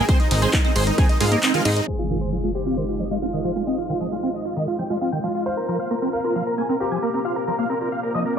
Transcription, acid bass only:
0.09 C4
0.31 D#3
0.42 G#3
0.53 A#3
0.65 C4
0.98 D#3
1.21 G#3
1.32 A#3
1.43 C4
1.54 D#3
1.65 G#3
2.10 D#3
2.32 F3
2.44 G#3
2.66 C4
2.77 D#3
3.00 F3
3.11 G#3
3.22 C4
3.33 D#3
3.45 F3
3.56 G#3
3.67 C4
3.89 D#3
4.01 F3
4.12 G#3
4.23 C4
4.56 D#3
4.79 F3
4.90 G#3
5.01 C4
5.12 D#3
5.24 F3
5.68 F3
5.91 A#3
6.02 C4
6.24 F4
6.35 F3
6.58 A#3
6.69 C4
6.80 F4
6.92 F3
7.03 A#3
7.14 C4
7.25 F4
7.48 F3
7.59 A#3
7.70 C4
7.81 F4
8.15 F3

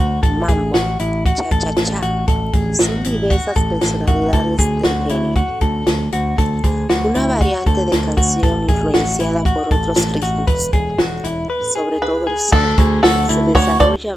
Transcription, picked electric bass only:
Already playing: D2
0.23 A1
0.49 A1
0.74 A1
1.00 A1
1.52 A1
1.77 A1
2.02 A1
2.28 A1
2.54 A1
2.80 A1
3.06 A1
3.56 A1
3.83 A1
4.08 A1
4.33 D2
4.59 D2
4.85 D2
5.10 D2
5.62 D2
5.87 D2
6.13 D2
6.39 D2
6.64 D2
6.90 D2
7.15 D2
7.66 D2
7.92 D2
8.17 D2
8.43 A1
8.69 A1
8.95 A1
9.20 A1
9.71 A1
9.97 A1
10.22 A1
10.48 E1
10.73 E1
10.98 E1
11.24 E1
12.53 D2
12.78 D2
13.04 D2
13.29 D2
13.55 D2
13.81 D2

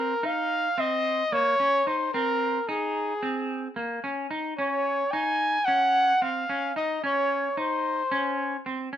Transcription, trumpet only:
Already playing: A#4
0.25 F5
0.79 D#5
1.33 C#5
1.87 C5
2.14 A#4
2.69 G#4
4.58 C#5
5.12 G#5
5.65 F#5
6.22 F5
6.77 D#5
7.05 C#5
7.58 C5

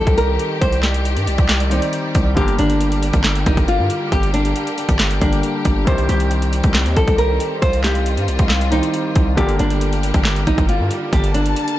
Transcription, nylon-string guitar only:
Already playing: A4
0.18 A#4
0.61 C5
0.84 G4
1.71 D#4
2.36 G4
2.59 D4
3.46 D#4
3.68 F4
4.12 G4
4.34 D4
5.21 D4
5.88 C5
6.09 G4
6.96 A4
7.18 A#4
7.62 C5
7.84 G4
8.72 D#4
9.37 G4
9.60 D4
10.47 D#4
10.69 F4
11.13 G4
11.34 D4

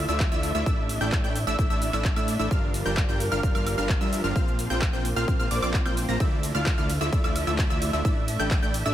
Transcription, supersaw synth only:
0.09 A3 E4 F4 D5 E5
0.32 A3 E4 F4 D5 E5
0.55 A3 E4 F4 D5 E5
0.66 A3 D4 E4 D5 E5
1.01 A3 D4 E4 D5 G5
1.24 A3 D4 E4 D5 G5
1.47 A3 D4 E4 D5 E5
1.59 A3 D4 E4 D5 E5
1.70 A3 D4 E4 D5 E5
1.93 A3 D4 E4 D5 E5
2.16 A3 D4 E4 D5 E5
2.39 A3 D4 E4 D5 E5
2.51 G3 D4 F4 A#4 F5
2.86 G3 D4 F4 A#4 G5
3.09 G3 D4 F4 A#4 G5
3.32 G3 D4 F4 A#4 F5
3.43 G3 D4 F4 A#4 F5
3.55 G3 D4 F4 A#4 F5
3.78 G3 D4 F4 A#4 F5
4.01 G3 D4 F4 A#4 E5
4.24 G3 D4 F4 A#4 F5
4.36 A#3 C4 F4 C5 F5
4.70 A#3 C4 F4 C5 G5
4.93 A#3 C4 F4 C5 G5
5.16 A#3 C4 F4 C5 F5
5.28 A#3 C4 F4 C5 F5
5.39 A#3 C4 F4 C5 F5
5.51 A#3 C4 F4 C5 D5
5.62 A#3 C4 F4 C5 D5
5.86 A#3 C4 F4 C5 G5
6.09 A#3 C4 F4 C5 A#5
6.20 A3 E4 F4 D5 E5
6.55 A3 E4 F4 D5 F5
6.78 A3 E4 F4 D5 F5
7.01 A3 E4 F4 D5 E5
7.12 A3 E4 D5 E5
7.24 A3 E4 F4 D5 E5
7.47 A3 E4 F4 D5 E5
7.70 A3 E4 F4 D5 E5
7.93 A3 E4 F4 D5 E5
8.05 A3 D4 E4 D5 E5
8.40 A3 D4 E4 D5 G5
8.63 A3 D4 E4 D5 G5
8.86 A3 D4 E4 D5 E5

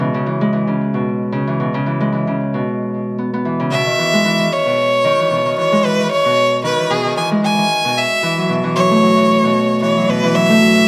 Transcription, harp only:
Already playing: G#3
0.00 B2
0.14 C#3
0.26 E3
0.41 G#3
0.53 E3
0.67 C#3
0.94 B2
1.32 C#3
1.47 E3
1.60 B2
1.74 C#3
1.86 E3
2.00 G#3
2.12 E3
2.27 C#3
2.54 B2
3.18 B3
3.33 B3
3.45 E3
3.60 C#3
3.72 B2
3.86 D#3
3.98 E3
4.13 G#3
4.25 E3
4.39 D#3
4.66 B2
5.04 D#3
5.19 E3
5.31 B2
5.46 D#3
5.58 E3
5.72 G#3
5.84 E3
5.99 D#3
6.25 B2
6.64 D#3
6.79 E3
6.90 B2
7.05 D#3
7.17 E3
7.32 G#3
7.43 E3
7.58 D#3
7.85 B2
8.23 E3
8.38 F#3
8.49 B2
8.64 E3
8.75 F#3
8.91 A3
9.02 F#3
9.17 E3
9.43 B2
9.82 E3
9.97 F#3
10.08 B2
10.23 E3
10.34 F#3
10.50 A3
10.61 F#3
10.76 E3

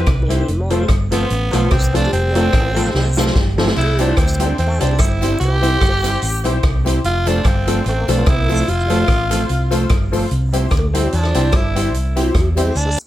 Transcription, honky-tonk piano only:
0.29 C4 E4 G4 C5
0.70 C4 F4 A4 C5
1.11 C4 F4 A4 C5
1.52 C4 F4 A4 C5
1.93 C4 F4 A4 C5
2.35 C4 F4 A4 C5
2.76 C4 F4 A4 C5
3.17 C4 F4 A4 C5
3.58 C4 F4 A4 C5
3.99 C4 E4 G4 C5
4.39 C4 E4 G4 C5
4.80 C4 E4 G4 C5
5.21 C4 E4 G4 C5
5.62 C4 E4 G4 C5
6.03 C4 E4 G4 C5
6.44 C4 E4 G4 C5
6.85 C4 E4 G4 C5
7.26 C4 F4 A4 C5
7.67 C4 F4 A4 C5
8.08 C4 F4 A4 C5
8.49 C4 F4 A4 C5
8.89 C4 F4 A4 C5
9.30 C4 F4 A4 C5
9.70 C4 F4 A4 C5
10.12 C4 F4 A4 C5
10.53 C4 E4 G4 C5
10.94 C4 E4 G4 C5
11.34 C4 E4 G4 C5
11.75 C4 E4 G4 C5
12.16 C4 E4 G4 C5
12.57 C4 E4 G4 C5

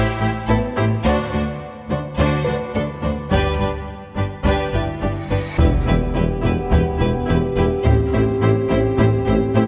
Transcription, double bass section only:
0.20 A1
0.48 A1
0.77 A1
1.05 D2
1.34 D2
1.90 D2
2.18 D2
2.46 D2
2.75 D2
3.03 D2
3.31 G1
3.60 G1
4.16 G1
4.44 G1
4.74 G1
5.01 G1
5.30 G1
5.59 E1
5.87 E1
6.16 E1
6.44 E1
6.72 E1
7.00 E1
7.29 E1
7.57 E1
7.85 A1
8.14 A1
8.42 A1
8.70 A1
8.99 A1
9.27 A1
9.55 A1

